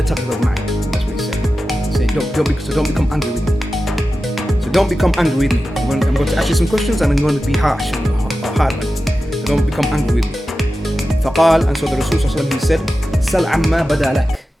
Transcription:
Already playing: G#3 D#4 A#4
0.06 F#1, cabasa
0.17 B4, finger snap, mid tom, open hi-hat, djembe tone
0.32 djembe slap, cabasa
0.42 G#1 G#4, kick, cabasa
0.56 finger snap, djembe slap, djembe tone, cabasa
0.68 G#4, open hi-hat
0.82 F#1, cabasa
0.93 D#5, finger snap, kick, cabasa
1.07 djembe tone, cabasa
1.19 G#4, mid tom, open hi-hat
1.33 G#1, finger snap, cabasa
1.43 G#4, kick, djembe tone, cabasa
1.58 djembe slap, cabasa
1.69 G#1 F#5, finger snap, mid tom, open hi-hat
1.84 cabasa
1.95 G#4, kick, djembe tone, cabasa
2.09 F#1, finger snap, cabasa
2.20 B4, open hi-hat
2.34 djembe slap, djembe tone, cabasa
2.46 G#1 G#4 D#5, finger snap, kick, cabasa
2.60 open hi-hat, cabasa
2.71 G#4, open hi-hat
2.85 F#1, finger snap, djembe tone, cabasa
2.96 D#5, kick, cabasa
3.11 cabasa
3.21 G#4, finger snap, open hi-hat, djembe tone
3.36 G#1, cabasa
3.47 G#4, kick, cabasa
3.62 finger snap, cabasa
3.72 G#1 F#5, open hi-hat, djembe tone
3.87 djembe slap, cabasa
3.98 G#4, finger snap, kick, mid tom, cabasa
4.12 F#1, djembe tone, cabasa
4.24 B4, mid tom, open hi-hat
4.38 finger snap, djembe slap, cabasa
4.49 G#1 G#4, kick, cabasa
4.63 djembe slap, djembe tone, cabasa
4.74 G#4, finger snap, kick, open hi-hat
4.88 F#1, cabasa
5.00 D#5, kick, djembe tone, cabasa
5.14 finger snap, cabasa
5.25 G#4, mid tom, open hi-hat
5.39 G#1, cabasa
5.50 G#4, finger snap, kick, mid tom, reverse cymbal, djembe tone, cabasa
5.65 djembe slap, cabasa
5.76 G#1 F#5, cross-stick, mid tom, open hi-hat
5.91 djembe tone, cabasa
6.02 G#4, kick, cross-stick, cabasa
6.16 G#1, cross-stick, cabasa
6.27 B4, open hi-hat, djembe slap
6.40 cross-stick, djembe slap, djembe tone, cabasa
6.52 G#1 G#4 A#4, kick, djembe tone, cabasa
6.67 open hi-hat, cabasa
6.78 G#4, finger snap, open hi-hat
6.92 F#1, djembe tone, cabasa
7.03 D#5, kick, cabasa
7.18 finger snap, cabasa
7.29 G#4, open hi-hat
7.42 G#1, djembe tone, cabasa
7.54 G#4, finger snap, kick, cabasa
7.69 cabasa
7.79 G#1 F#5, open hi-hat, djembe tone
7.93 finger snap, djembe slap, cabasa
8.05 G#4, kick, mid tom, cabasa
8.19 F#1, cabasa
8.30 B4, finger snap, mid tom, open hi-hat, djembe tone
8.44 djembe slap, cabasa
8.56 G#1 G#4, kick, cabasa
8.70 finger snap, djembe slap, djembe tone, cabasa
8.81 G#4, open hi-hat
8.96 F#1, cabasa
9.07 D#5, finger snap, kick, cabasa
9.21 djembe tone, cabasa
9.32 G#4, mid tom, open hi-hat
9.46 G#1, finger snap, cabasa
9.58 G#4, kick, djembe tone, cabasa
9.72 djembe slap, cabasa
9.83 G#1 F#5, finger snap, mid tom, open hi-hat
9.98 cabasa
10.09 G#4, kick, djembe tone, cabasa
10.23 F#1, finger snap, cabasa
10.34 B4, open hi-hat
10.48 djembe slap, djembe tone, cabasa
10.59 G#1 G#4 C#5, finger snap, kick, cabasa
10.74 open hi-hat, cabasa
10.85 G#4, open hi-hat
10.99 F#1, finger snap, djembe tone, cabasa
11.10 D#5, kick, cabasa
11.25 cabasa
11.35 G#4, finger snap, open hi-hat, djembe tone
11.50 G#1, cabasa
11.61 G#4, kick, cabasa
11.75 finger snap, cabasa
11.86 G#1 F#5, open hi-hat, djembe tone
12.01 djembe slap, cabasa
12.12 G#4, finger snap, kick, mid tom, cabasa
12.26 F#1, djembe tone, cabasa
12.37 B4, mid tom, open hi-hat
12.51 finger snap, djembe slap, cabasa
12.63 G#1 G#4, kick, cabasa
12.76 djembe slap, djembe tone, cabasa
12.88 G#4, finger snap, kick, open hi-hat
13.02 F#1, cabasa
13.13 D#5, kick, djembe tone, cabasa
13.28 finger snap, cabasa
13.39 G#4, mid tom, open hi-hat
13.53 G#1, cabasa
13.64 G#4, finger snap, kick, mid tom, djembe tone, cabasa
13.79 djembe slap, cabasa
13.90 G#1 G#4, mid tom, open hi-hat
14.04 finger snap, djembe tone, cabasa
14.15 D#5, kick, cabasa
14.29 G#1 F#5, cabasa

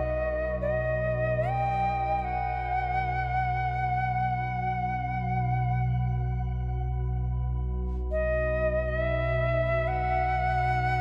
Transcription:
Already playing: D#4 F#4 D#5
0.02 B1
0.61 D#5
1.50 G5
2.19 G5
2.24 F#5
8.11 D#5
8.88 D#5
8.99 E5
9.88 F#5

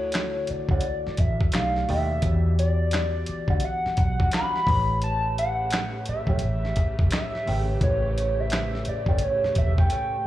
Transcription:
Already playing: D2 D3 A3 E4 F#4 A4 C#5
0.12 snare, clap, closed hi-hat
0.47 D5, muted fingered electric bass stroke, closed hi-hat
0.69 C#2 A3 C#4 F#4, kick
0.81 closed hi-hat
1.07 muted fingered electric bass stroke, snare
1.17 A1 E5, kick, closed hi-hat
1.41 kick
1.52 B1 B2 A3 D#4 G4 D5 F5, snare, clap, closed hi-hat
1.76 snare
1.88 D#2 B2 D#3 A3 D#4 G4 D5 E5, open hi-hat
2.22 E2 E3 B3 F#4 G4 C#5, kick, closed hi-hat
2.32 D5
2.59 D5, closed hi-hat
2.91 snare, clap, closed hi-hat
3.26 muted fingered electric bass stroke, closed hi-hat
3.48 D2 G3 D4 F#4, kick
3.60 closed hi-hat
3.64 F#5
3.86 muted fingered electric bass stroke, snare
3.97 B1 F#5, kick, closed hi-hat
4.20 G3 D4 F#4, kick
4.31 G3 D4 F#4 B5, snare, clap, closed hi-hat
4.56 snare
4.66 A1 A2 A3 G4 B4 C#5, kick, open hi-hat
5.01 C#3 A3 G4 A5, closed hi-hat
5.38 F#5, closed hi-hat
5.71 snare, clap, closed hi-hat
6.06 E5, muted fingered electric bass stroke, closed hi-hat
6.27 B1 A3 C#4 G4, kick
6.39 closed hi-hat
6.44 A1
6.65 snare
6.76 kick, closed hi-hat
6.99 F#1, kick
7.11 E5, snare, clap, closed hi-hat
7.35 snare
7.46 G#1 C#3 A3 C#4 G4 B4 E5, open hi-hat
7.81 A1 A2 A3 G4 B4 C5 C#5, kick, closed hi-hat
7.90 C#5
8.18 closed hi-hat
8.40 E5
8.50 snare, clap, closed hi-hat
8.75 snare
8.85 D5, muted fingered electric bass stroke, closed hi-hat
9.06 G1 A3 C#4 G4, kick
9.19 closed hi-hat
9.23 C#5
9.44 muted fingered electric bass stroke, snare
9.55 E1 E5, kick, closed hi-hat
9.78 A3 C#4 G4 G5, kick
9.90 A3 C#4 G4, closed hi-hat

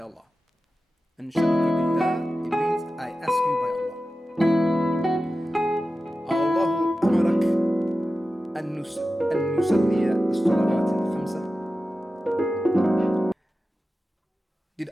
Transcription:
1.35 E3 G#3 B3 E4
1.40 C#4 D#5
2.01 F#4
2.52 G#4
3.28 B4
4.37 E3 G#3 B3 E4
4.42 C#4 E4
5.04 F#4
5.55 G#4
6.31 E4
7.02 F#3 G#3 B3
7.07 C#4 E4
8.96 C#5
9.20 A#4
9.34 G#4
9.58 F#4
9.69 G3 A3 B3 C#4 E4
10.45 F#3 G#3 A#3
10.50 C4 D#4
12.26 A#4
12.39 G#4
12.65 F#4
12.74 F#3 G#3 A#3 C4 C#4
12.84 D#4

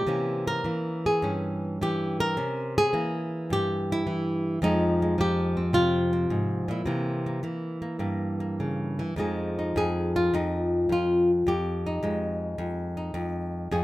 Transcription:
Already playing: G4
0.06 C3 E3 A#3 C#4
0.47 A#4
0.64 E3 A#3
1.06 G#4
1.22 G2 C#4
1.81 E3 G4
2.20 A#4
2.37 C3 C#4
2.78 G#4
2.93 E3 A#3
3.50 G2 G4
3.92 E4
4.07 E3
4.62 F2 F3 G#3 D#4
5.02 G#3
5.18 F3 G4
5.57 C4
5.73 C3 F4
6.13 C4
6.30 G#2
6.68 A#2 E4
6.86 C3 E3 A#3
7.26 A#3
7.43 E3 A#3
7.82 A#3
7.99 G2 A#3
8.40 A#3
8.60 C#3
8.99 E3
9.16 F2 F3 G#3 D#4 G#4
9.59 D#4
9.76 F2 G#4
10.16 F4
10.34 F2 D#4
10.89 F2 F4
11.47 F2 G4
11.86 D#4
12.03 F2 G#3
12.58 F2
12.97 D#4
13.14 F2
13.71 F2 G#4

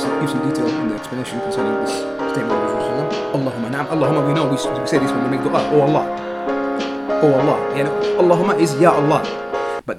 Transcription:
0.02 D#2 A#2 D#3 C#4 D#4 G4 A4, kick, hi-hat pedal, ride
0.10 A#4
0.35 kick, ride
0.51 ride
0.66 snare, ride
0.97 ride
1.12 ride
1.27 G3 G4, kick, ride
1.43 ride
1.57 C#4 D#4 G4 A#4, ride
1.73 ride
1.88 snare, ride
2.04 ride
2.19 C#4 D#4 G4 A#4, kick, open hi-hat, ride
2.35 ride
2.49 E2 B2 G#3 D#4 E4 G#4 B4, kick, hi-hat pedal, ride
2.80 kick, ride
2.96 ride
3.10 snare, ride
3.27 ride
3.42 kick, ride
3.58 ride
3.71 F#3 F#4, kick, ride
4.03 D#4 E4 G#4 B4, ride
4.19 ride
4.34 snare
4.63 D#4 E4 G#4 C#5, mid tom
4.80 floor tom
4.94 C#2 G#2 F3 C#4 F4 G#4 C#5, kick, crash
5.11 ride
5.25 kick, ride
5.41 ride
5.56 snare, ride
5.87 snare, ride
6.03 ride
6.17 kick, ride
6.46 C#4 F4 G#4 C#5, ride
6.64 ride
6.79 snare, ride
6.95 ride
7.08 C#4 F4 G#4 D#5, kick, open hi-hat, ride
7.25 ride
7.38 A#1 F2 G#3 F4 G#4 A#4 C#5, kick, hi-hat pedal, ride
7.70 kick, ride
7.86 ride
8.01 snare, ride
8.17 ride
8.32 ride
8.48 ride
8.62 kick, ride
8.78 ride
8.91 F4 G#4 A#4 C#5, ride
9.08 ride
9.23 snare, ride
9.39 ride
9.52 F4 G#4 A#4 C#5, open hi-hat, ride
9.69 ride

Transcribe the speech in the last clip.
some, give some detail in the explanation concerning this statement of the Rasul. Allahumma na'am. Allahumma, we know, we, we say this when we make dua. Oh Allah. Oh Allah. You know, Allahumma is Ya Allah. But